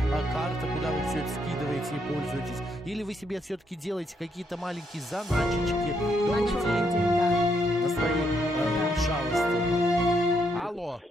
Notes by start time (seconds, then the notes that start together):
Already playing: F#3 B3 D#4 F#5
0.00 B1 F#2 F#3 D#4 F#4 G#4
0.31 F#4
0.64 G#4 G#5
0.97 taiko
1.15 F#4 F#5
1.30 F4 G#4 F5
1.65 F#4
1.97 D#4 D#5
2.64 cymbal swell
5.30 A#1 A#2 C#3 F3 A#3 F4 F5 C#6, taiko, impact
5.64 A#1 B5
5.97 A#1 G#3 G#4 G#5 C#6
6.30 A#1 C#6, taiko
6.47 F#3 F#4 F#5
6.63 A#1 C#3 F3 A#3 F4 F5 B5
6.97 A#1 C#6, taiko low-mid
7.30 A#1 C#6
7.63 A#1 B5
7.97 A#1 C#3 D#3 A#3 D#4 D#5 F5 C#6, taiko
8.31 A#1 B5
8.63 A#1 C#6
8.96 A#1 C#6, taiko
9.31 A#1 C#3 F3 A#3 F4 F5 B5
9.64 A#1 C#6, taiko low-mid
9.97 A#1 C#6
10.30 A#1 B5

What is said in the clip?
а, карта, куда вы все это скидываете и пользуетесь? Или вы себе все-таки делаете какие-то маленькие заначечки? Добрый На черный день. день, да. На свои э, Да. шалости. Алло.